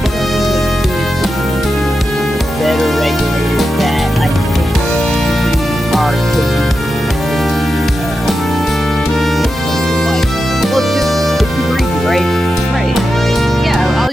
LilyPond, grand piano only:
<<
  \new Staff \with { instrumentName = "Grand piano" } { \time 6/8 \key ees \mixolydian \tempo 4. = 51 <aes c' ees' f' c''>4 r8 <aes c' ees' f' g''>4 r8 | <bes des' ees' f' g' des''>4 r8 <bes des' ees' g' bes'>4 r8 | \key bes \major <bes d' f' des'' d'' a''>4 r8 <bes d' f' aes' d''>4 r8 | <bes d' g' des'' d''>4 r8 <bes d' g' a'>4 r8 |
<bes c' e' g' c''>4 r8 <bes c' e' g' bes' c''>4 r8 | <c' f' a'>4 r8 <bes d' f' aes' des'' d''>4 r8 | }
  \new Staff \with { instrumentName = "Grand piano" } { \clef bass \time 6/8 \key ees \mixolydian r2. | ees4. r4. | \key bes \major d4. bes,4. | ees4. r4. |
e4. r4. | r4. bes,4. | }
>>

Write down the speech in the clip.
something that could be better regulated that I think we are taking for granted uh, in terms of like, well, it's just, it's super easy, right? right. Matter, right? Yeah, all